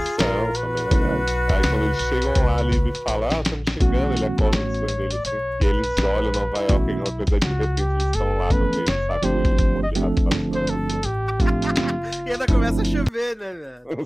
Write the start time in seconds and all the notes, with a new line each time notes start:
Already playing: F4 G#4
0.05 muted upright bass stroke, closed hi-hat
0.18 A#1 F4 A#4, snare, closed hi-hat
0.55 F#4 B4, closed hi-hat
0.77 closed hi-hat
0.91 B1 D3 A3 B3 C#4 E4, kick, closed hi-hat
1.28 closed hi-hat
1.49 kick, closed hi-hat
1.63 C#2, snare, closed hi-hat
1.99 B1, closed hi-hat
2.22 closed hi-hat
2.35 C#2, kick, closed hi-hat
2.58 closed hi-hat
2.72 kick, closed hi-hat
2.94 muted upright bass stroke, closed hi-hat
3.08 A#1, closed hi-hat
3.30 snare, closed hi-hat
3.45 snare, closed hi-hat
3.67 snare, closed hi-hat
3.80 B1 E3 A3 B3 C#4 F#4, kick, closed hi-hat
4.17 closed hi-hat
4.38 A4, muted upright bass stroke, kick, closed hi-hat
4.52 A1 C#5, snare, closed hi-hat
4.74 closed hi-hat
4.88 closed hi-hat
5.11 D5, closed hi-hat
5.25 B1 C#5, closed hi-hat
5.61 B4, kick, closed hi-hat
5.84 closed hi-hat
5.97 A#1, snare, closed hi-hat
6.34 closed hi-hat
6.55 E4, muted upright bass stroke, closed hi-hat
6.68 B1 E3 A3 B3 C#4 F#4, kick, closed hi-hat
7.06 closed hi-hat
7.27 kick, closed hi-hat
7.42 C#2 F#4, snare, closed hi-hat
7.63 closed hi-hat
7.77 G4, closed hi-hat
8.00 closed hi-hat
8.13 F#1 A4, closed hi-hat
8.50 E3 A3 B3 C#4 A4 B4, kick, closed hi-hat
8.73 muted upright bass stroke, closed hi-hat
8.87 F#1 C#5, snare, closed hi-hat
9.10 D5
9.22 G1 F3 A3 C4 D4 G4 C5, closed hi-hat
9.45 kick, closed hi-hat
9.58 kick, closed hi-hat
9.83 D#5
9.95 F3 A3 C4 D4 G4, closed hi-hat
10.03 A4
10.17 muted upright bass stroke, kick, closed hi-hat
10.31 G1, snare, closed hi-hat
10.53 C5, closed hi-hat
10.67 A4, closed hi-hat
10.90 closed hi-hat
11.03 A1 G4, closed hi-hat
11.40 F3 A3 C4 D4 F4 G4, kick, closed hi-hat
11.62 closed hi-hat
11.76 F#1, snare, closed hi-hat
12.12 closed hi-hat
12.34 muted upright bass stroke, closed hi-hat
12.48 G1 F3 A3 C4 D4 E4, kick, closed hi-hat
12.85 closed hi-hat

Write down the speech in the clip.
São, são bem legais. Aí quando eles chegam lá, a Libby fala: Ah, estamos chegando. Ele acorda do sonho dele assim. E eles olham Nova York, aquela coisa, de repente eles estão lá no meio do saco de lixo, um monte de rato passando. E ainda começa a chover, né, velho?